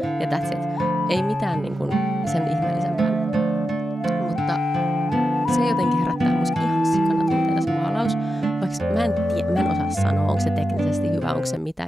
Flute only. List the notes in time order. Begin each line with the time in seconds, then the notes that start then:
0.01 F5
0.77 B5
1.13 A5
1.89 G5
2.24 F5
2.94 E5
3.27 D5
3.98 F5
4.36 G5
5.09 A5
5.45 B5
6.18 G5
6.54 A5
7.28 G5
7.66 F5
8.79 D5
9.56 G5
9.95 F5
10.77 D5
11.19 C5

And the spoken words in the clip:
Ja that's it. Ei mitään niin kuin, sen ihmeellisempää. Mutta se jotenkin herättää musta ihan sikana tunteita se maalaus. Vaikka mä en, tie, mä en osaa sanoa, onko se teknisesti hyvä, onko se mitä